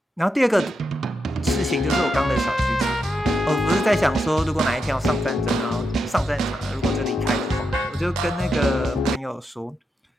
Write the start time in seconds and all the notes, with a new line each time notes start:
0.58 snare
0.80 high tom
0.91 high tom
1.03 mid tom
1.25 floor tom
1.36 floor tom
1.46 C#2 C4 C#4 F4 G#4, kick, snare, crash, tambourine
1.69 C4 C#4 F4 G#4, closed hi-hat, tambourine
1.80 C#2
1.91 F5, snare, clap, closed hi-hat, tambourine
2.14 C#2 C#5, closed hi-hat, tambourine
2.25 C2
2.36 C5, kick, snare, closed hi-hat, tambourine
2.47 muted fingered electric bass stroke
2.58 C2, kick, closed hi-hat, tambourine
2.81 A#4, snare, clap, closed hi-hat, tambourine
3.03 G1 G#4, closed hi-hat, tambourine
3.25 G#1 C4 D#4 F#4 G#4, kick, snare, closed hi-hat, tambourine
3.49 C4 D#4 F#4 G#4, closed hi-hat
3.58 G#1
3.70 snare, clap, closed hi-hat, tambourine
3.92 G#1, closed hi-hat, tambourine
4.04 F#1
4.15 kick, snare, closed hi-hat
4.26 muted fingered electric bass stroke
4.37 F#1, kick, closed hi-hat, tambourine
4.60 snare, clap, closed hi-hat, tambourine
4.82 G#1, closed hi-hat, tambourine
5.03 A1 A3 C#4 F#4 G#4, kick, snare, closed hi-hat, tambourine
5.25 G#3 C#4 F#4 G#4, closed hi-hat
5.30 A3
5.38 A1
5.49 snare, clap, closed hi-hat, tambourine
5.71 A1, closed hi-hat, tambourine
5.83 G#1
5.94 kick, snare, closed hi-hat
6.05 muted fingered electric bass stroke
6.16 G#1, kick, closed hi-hat, tambourine
6.39 snare, clap, closed hi-hat, tambourine
6.61 G1, snare, closed hi-hat, tambourine
6.82 G#1 C4 D#4 F#4 G#4, kick, snare, closed hi-hat, tambourine
7.04 C4 D#4 F#4 G#4, closed hi-hat
7.17 G#1
7.28 snare, clap, closed hi-hat, tambourine
7.50 G#1 G#3 F#4 C5, kick, closed hi-hat, tambourine
7.62 F#1
7.73 G#3 F#4 C5, kick, tambourine
7.84 muted fingered electric bass stroke
7.94 F#1, tambourine
8.16 F5, clap, tambourine
8.39 C2 C5 D#5, tambourine
8.52 snare
8.62 C#2 C4 C#4 F4 G#4, kick, snare, closed hi-hat, tambourine
8.85 kick, closed hi-hat
8.95 C#2 C4 C#4 F4 G#4
9.06 snare, clap, closed hi-hat, tambourine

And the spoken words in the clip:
然后第二个事情就是我刚的小剧场，我不是在想说，如果哪一天要上战争，然后上战场了，如果就离开的话，我就跟那个朋友说，